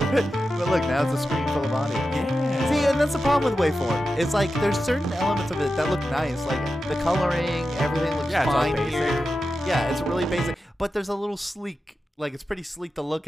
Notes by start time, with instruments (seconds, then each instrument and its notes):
0.01 fingered electric bass G2, clean electric guitar D4 G4 B4, high conga, high timbale, short guiro
0.17 low timbale, short guiro
0.33 fingered electric bass A2, trombone A4, high conga, high timbale, long guiro
0.50 trombone F4
0.66 fingered electric bass E2, clean electric guitar C4 E4 A4, trombone E4, high conga, high timbale, short guiro
0.82 high timbale, short guiro
0.98 fingered electric bass C3, trombone C4, high conga, high timbale, long guiro
1.14 trombone D4
1.30 fingered electric bass E2, clean electric guitar C4 E4 A4, trombone E4, high conga, high timbale, short guiro
1.46 trombone D4, high timbale, short guiro
1.64 fingered electric bass A2, high conga, high timbale, long guiro
1.94 fingered electric bass E2, clean electric guitar C4 E4 A4, high conga, high timbale, short guiro
2.11 trombone C4, high timbale, short guiro
2.28 fingered electric bass C3, high conga, high timbale, long guiro
2.59 fingered electric bass E2, clean electric guitar C4 E4 A4, high conga, high timbale, low timbale, short guiro
2.75 trombone D4, high timbale, short guiro
2.93 fingered electric bass D2, high conga, high timbale, long guiro
3.08 trombone E4
3.24 fingered electric bass A1, clean electric guitar D4 F4 A4, trombone F4, high conga, high timbale, short guiro
3.41 trombone A4, high timbale, short guiro
3.57 fingered electric bass F2, trombone G4, high conga, high timbale, long guiro
3.72 trombone F4
3.90 fingered electric bass A1, clean electric guitar D4 F4 A4, high conga, high timbale, short guiro
4.05 trombone F4, high timbale, short guiro
4.22 fingered electric bass D2, trombone E4, high conga, high timbale, long guiro
4.39 high conga
4.55 fingered electric bass A1, trombone D4, clean electric guitar D4 F4 A4, high conga, high timbale, short guiro
4.71 trombone D4, low conga, high timbale, short guiro
4.88 fingered electric bass F2, high timbale, long guiro
5.04 low conga
5.20 fingered electric bass A1, clean electric guitar D4 F4 A4, low conga, high timbale, low timbale, short guiro
5.37 low conga, high timbale, short guiro
5.53 fingered electric bass G1, trombone G4, high conga, high timbale, long guiro
5.85 fingered electric bass D2, clean electric guitar D4 G4 B4, trombone D4, high conga, high timbale, short guiro
6.01 trombone B3, high timbale, short guiro
6.17 fingered electric bass B1, high conga, high timbale, long guiro
6.35 trombone D4
6.49 fingered electric bass D2, clean electric guitar D4 G4 B4, trombone E4, high conga, high timbale, short guiro
6.66 high timbale, short guiro
6.82 fingered electric bass G1, trombone D4, high conga, high timbale, long guiro
7.14 fingered electric bass D2, clean electric guitar D4 G4 B4, high conga, high timbale, short guiro
7.30 trombone B3, high timbale, short guiro
7.47 fingered electric bass B1, high conga, high timbale, long guiro
7.79 fingered electric bass D2, clean electric guitar D4 G4 B4, high conga, high timbale, short guiro
7.95 trombone D4, high timbale, short guiro
8.11 fingered electric bass E1, high conga, high timbale, long guiro
8.44 fingered electric bass B1, clean electric guitar E4 G#4 B4, trombone E4, high conga, high timbale, short guiro
8.61 trombone G#4, high timbale, short guiro
8.76 fingered electric bass G#1, trombone G#4, high conga, high timbale, long guiro
8.93 trombone F4
9.08 fingered electric bass B1, clean electric guitar E4 G#4 B4, high conga, high timbale, short guiro
9.25 trombone E4, high timbale, short guiro
9.42 fingered electric bass E1, high conga, high timbale, long guiro
9.58 trombone D4
9.73 fingered electric bass B1, clean electric guitar E4 G#4 B4, high conga, high timbale, short guiro
9.90 high timbale, short guiro
10.06 fingered electric bass G#1, high conga, high timbale, long guiro
10.22 low timbale
10.38 fingered electric bass B1, clean electric guitar E4 G#4 B4, high conga, low timbale, short guiro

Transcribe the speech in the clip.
but look, now it's a screen full of audio. Yeah. See, and that's the problem with waveform. It's like there's certain elements of it that look nice, like the coloring, everything looks Yeah, it's all fine basic. here. Yeah, it's really basic, but there's a little sleek, like it's pretty sleek to look